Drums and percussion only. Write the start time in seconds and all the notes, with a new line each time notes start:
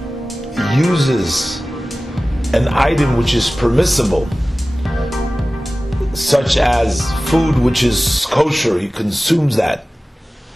0.30 open hi-hat
0.84 open hi-hat
1.37 open hi-hat
1.91 open hi-hat
2.18 kick
2.44 open hi-hat
2.71 kick
2.98 open hi-hat
3.25 kick
3.51 open hi-hat
3.78 kick
4.05 open hi-hat
4.32 kick
4.59 open hi-hat
4.85 kick
5.12 open hi-hat
5.39 kick
5.66 open hi-hat
5.93 kick
6.19 open hi-hat
6.46 kick
6.73 open hi-hat
7.00 kick
7.26 open hi-hat
7.53 kick
7.80 open hi-hat
8.07 kick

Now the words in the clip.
uses an item which is permissible, such as food which is kosher, he consumes that,